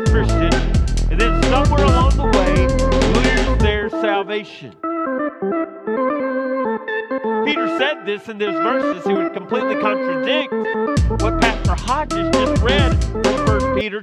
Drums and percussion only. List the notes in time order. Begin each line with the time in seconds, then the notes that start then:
0.06 kick, closed hi-hat
0.29 closed hi-hat
0.52 snare, closed hi-hat
0.74 kick, closed hi-hat
0.88 closed hi-hat
0.97 closed hi-hat
1.20 closed hi-hat
1.43 snare, closed hi-hat
1.56 closed hi-hat
1.65 kick, closed hi-hat
1.78 snare
1.88 kick, open hi-hat
2.01 kick
2.11 closed hi-hat
2.33 snare, closed hi-hat
2.46 closed hi-hat
2.56 kick, closed hi-hat
2.69 closed hi-hat
2.79 closed hi-hat
2.92 snare
3.02 snare, closed hi-hat
3.15 snare, closed hi-hat
3.24 snare, closed hi-hat
3.37 snare, closed hi-hat
3.60 kick, closed hi-hat
10.97 kick, closed hi-hat
11.20 closed hi-hat
11.42 snare, closed hi-hat
11.65 kick, closed hi-hat
11.78 closed hi-hat
11.88 closed hi-hat
12.11 closed hi-hat
12.33 snare, closed hi-hat
12.46 closed hi-hat
12.56 kick, closed hi-hat
12.69 snare
12.79 kick, open hi-hat
12.92 kick
13.02 closed hi-hat
13.24 snare, closed hi-hat
13.37 closed hi-hat
13.47 kick, closed hi-hat
13.60 closed hi-hat